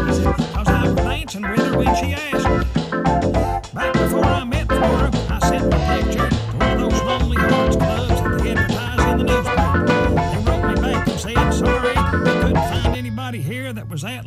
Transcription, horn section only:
3.82 3.90 A3 medium
3.82 3.90 C4 medium
3.82 3.90 F4 medium
3.82 3.90 C5 medium
4.24 4.34 A3 medium
4.24 4.35 C4 medium
4.24 4.35 F4 medium
4.24 4.35 C5 medium
4.71 5.07 A3 medium
4.71 5.07 C4 medium
4.71 5.07 F4 medium
4.71 5.07 C5 loud
6.61 6.72 A3 medium
6.61 6.72 C4 medium
6.61 6.72 F#4 medium
6.61 6.72 C5 medium
6.91 7.02 A3 medium
6.91 7.02 C4 medium
6.91 7.02 F#4 medium
6.91 7.02 C5 medium
7.07 7.15 A3 medium
7.07 7.15 C4 medium
7.07 7.15 F#4 loud
7.07 7.15 C5 loud
7.51 7.69 A3 loud
7.51 7.69 C4 loud
7.51 7.70 F#4 medium
7.51 7.69 C5 loud
8.98 9.09 F3 medium
8.98 9.09 B3 medium
8.98 9.09 D4 medium
8.98 9.09 B4 medium
9.28 9.38 F3 medium
9.28 9.39 B3 medium
9.28 9.39 D4 medium
9.28 9.39 B4 medium
9.45 9.54 F3 loud
9.45 9.53 B3 loud
9.45 9.54 D4 loud
9.45 9.53 B4 loud
9.88 10.07 F3 loud
9.88 10.07 B3 loud
9.88 10.07 D4 loud
9.88 10.07 B4 loud
11.36 11.47 F3 medium
11.36 11.47 B3 medium
11.36 11.47 D4 medium
11.36 11.47 B4 medium
11.66 11.76 F3 medium
11.66 11.76 B3 medium
11.66 11.76 D4 medium
11.66 11.76 B4 loud
11.82 11.91 F3 medium
11.82 11.91 B3 loud
11.82 11.90 D4 medium
11.82 11.91 B4 loud
12.25 12.44 F3 medium
12.25 12.44 B3 loud
12.25 12.44 D4 loud
12.25 12.44 B4 loud

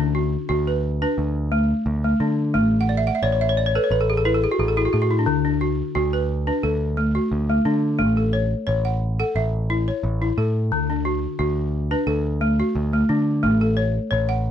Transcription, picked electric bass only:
0.00 0.35 D2 medium
0.50 1.04 D2 medium
1.18 1.72 D2 medium
1.86 2.13 D2 loud
2.20 2.56 D3 medium
2.55 3.09 A1 medium
3.22 3.77 A1 medium
3.90 4.45 A1 medium
4.59 4.86 A1 loud
4.94 5.27 A2 medium
5.27 5.81 D2 medium
5.96 6.50 D2 medium
6.63 7.17 D2 medium
7.31 7.58 D2 loud
7.65 8.01 D3 medium
7.99 8.53 A1 medium
8.68 9.21 A1 medium
9.35 9.89 A1 medium
10.03 10.30 A1 loud
10.38 10.72 A2 medium
10.72 11.26 D2 medium
11.39 11.93 D2 medium
12.07 12.61 D2 medium
12.75 13.02 D2 loud
13.09 13.45 D3 medium
13.44 13.98 A1 medium
14.12 14.51 A1 loud

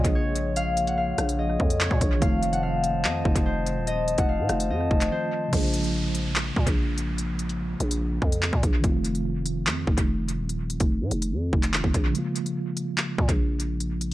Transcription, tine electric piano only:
0.00 2.15 C#3 medium
0.00 2.16 F3 medium
0.00 2.18 G#3 medium
0.00 2.19 A#3 medium
0.00 2.20 F4 medium
2.17 5.05 D#3 medium
2.17 5.06 F3 medium
2.22 5.07 A3 medium
2.22 5.08 C4 medium
2.26 5.09 F4 medium
5.09 5.52 D#3 medium
5.09 5.49 F3 soft
5.09 5.53 A3 soft
5.09 5.53 C4 medium
5.13 5.54 F4 medium
5.48 8.78 C#3 medium
5.48 8.79 F3 medium
5.52 8.80 G#3 medium
5.52 8.81 A#3 medium
5.57 8.82 F4 medium
8.80 11.67 D#3 medium
8.80 11.68 F3 medium
8.84 11.69 A3 medium
8.84 11.70 C4 medium
8.88 11.72 F4 medium
11.71 12.14 D#3 soft
11.71 12.11 F3 soft
11.71 12.15 A3 soft
11.71 12.15 C4 soft
11.75 12.16 F4 medium
12.10 14.13 C#3 medium
12.10 14.13 F3 medium
12.14 14.13 G#3 medium
12.14 14.13 A#3 medium
12.19 14.13 F4 medium

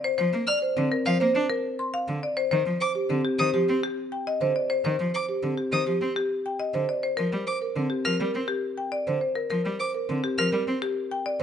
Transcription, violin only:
0.47 0.59 F6 medium
1.06 1.17 F5 medium
2.81 2.92 D6 medium
3.39 3.50 D#6 medium
5.14 5.25 D6 soft
5.72 5.83 D#6 medium
7.47 7.58 D6 soft
8.05 8.16 F6 medium
9.80 9.91 D6 soft
10.38 10.49 F6 medium

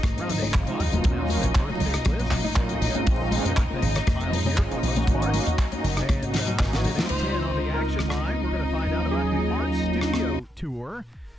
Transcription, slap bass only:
0.03 0.56 G#2 medium
0.55 0.63 G#1 medium
0.79 0.88 D#2 loud
0.93 1.00 D#2 medium
1.05 1.35 D#2 medium
1.43 1.50 A#1 loud
1.80 1.96 C#2 medium
2.06 2.14 A#1 medium
2.19 2.26 A#1 medium
2.31 2.39 A#1 medium
2.81 2.89 A#1 loud
3.07 3.37 A#1 loud
3.45 3.52 F2 loud
3.82 3.98 G#1 medium
4.07 4.60 F2 medium
4.58 4.66 G#1 medium
4.83 4.91 A#1 loud
4.96 5.03 A#1 medium
5.07 5.38 G#1 loud
5.47 5.54 D#2 loud
5.84 6.00 F#1 medium
6.09 6.17 G#2 medium
6.23 6.61 G#2 medium
6.60 6.86 G#1 medium
6.85 6.93 G#2 medium
7.10 8.84 C#2 medium
8.86 10.40 D#2 medium

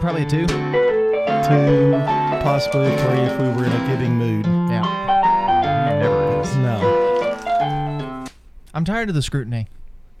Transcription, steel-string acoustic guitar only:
0.10 0.46 D3 medium
0.48 0.73 D3 medium
0.48 0.73 A3 medium
0.48 0.74 C4 medium
0.48 0.72 F#4 medium
0.73 0.89 C4 medium
0.73 0.88 F#4 medium
0.88 1.65 A2 medium
1.27 1.52 D3 medium
1.27 1.52 A3 medium
1.27 1.53 C4 medium
1.27 1.51 F#4 medium
1.52 1.68 C4 soft
1.52 1.67 F#4 medium
1.67 2.06 D3 loud
2.07 2.31 D3 medium
2.07 2.32 A3 loud
2.07 2.32 C4 loud
2.07 2.31 F#4 loud
2.32 2.47 C4 soft
2.32 2.46 F#4 medium
2.45 3.22 A2 medium
2.85 3.10 D3 loud
2.85 3.10 A3 loud
2.85 3.10 C4 loud
2.85 3.09 F#4 loud
3.10 3.25 C4 medium
3.10 3.24 F#4 medium
3.26 4.02 C3 loud
3.65 3.89 E3 loud
3.65 3.90 A#3 loud
3.65 3.90 C4 loud
3.65 3.89 E4 loud
3.91 4.05 C4 soft
3.91 4.04 E4 medium
4.05 4.43 E3 medium
4.44 4.82 F3 loud
4.84 5.22 G3 loud
5.24 5.48 G3 medium
5.24 5.48 B3 medium
5.24 5.47 F4 medium
5.48 5.63 B3 soft
5.48 5.62 F4 medium
5.63 6.39 D3 loud
6.03 6.40 G3 loud
6.03 6.41 B3 medium
6.03 6.42 F4 loud
6.43 6.80 G3 loud
6.81 7.05 G3 medium
6.81 7.06 B3 medium
6.81 7.05 F4 loud
7.06 7.21 B3 soft
7.06 7.20 F4 medium
7.21 7.59 A2 medium
7.60 7.98 D3 medium
7.99 8.28 C3 medium

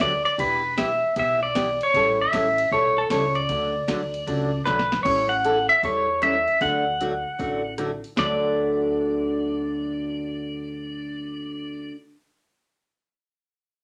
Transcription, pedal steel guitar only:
0.01 0.24 D5 loud
0.25 0.39 D5 medium
0.40 0.80 B4 medium
0.78 1.14 E5 medium
1.19 1.42 E5 loud
1.43 1.82 D5 loud
1.83 2.22 C#5 medium
2.22 2.75 E5 medium
2.73 2.98 C#5 medium
2.98 3.12 A4 medium
3.11 3.37 C#5 medium
3.35 4.62 D5 medium
4.65 5.03 B4 medium
5.03 5.30 C#5 medium
5.29 5.69 F#5 loud
5.69 5.83 E5 medium
5.85 6.24 C#5 medium
6.23 6.62 E5 loud
6.62 7.74 F#5 medium
8.19 11.92 D5 medium

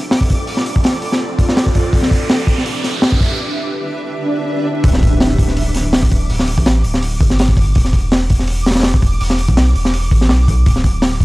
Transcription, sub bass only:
0.00 0.46 D1 medium
0.48 0.74 D1 loud
0.76 1.01 A1 medium
1.02 1.92 D1 medium
1.93 2.46 E1 loud
2.47 3.37 E1 medium
4.84 5.37 D1 loud
5.38 6.28 D1 medium
6.30 6.56 D1 loud
6.58 6.83 A1 medium
6.84 7.22 D1 medium
7.21 7.74 G1 loud
7.76 8.29 E1 loud
8.30 9.19 E1 medium
9.21 9.47 E1 loud
9.49 9.74 B1 medium
9.75 10.13 E1 medium
10.11 10.31 A1 loud
10.30 10.65 B1 loud
10.66 11.19 D1 loud
11.21 11.25 D1 medium

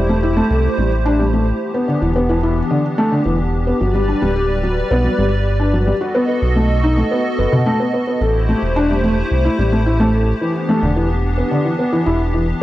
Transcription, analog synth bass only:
0.00 0.43 E1 loud
0.50 0.68 C2 loud
0.78 1.53 A1 medium
2.02 2.63 E1 loud
3.26 3.73 E1 loud
3.81 4.14 G1 loud
4.22 4.83 D1 loud
4.91 5.08 B1 loud
5.18 5.93 G1 medium
6.42 7.03 B1 loud
7.39 7.47 F#1 loud
8.21 8.54 A1 loud
8.62 9.23 E1 loud
9.31 9.49 C2 loud
9.59 10.33 A1 medium
10.83 11.43 E1 loud
12.06 12.54 E1 medium

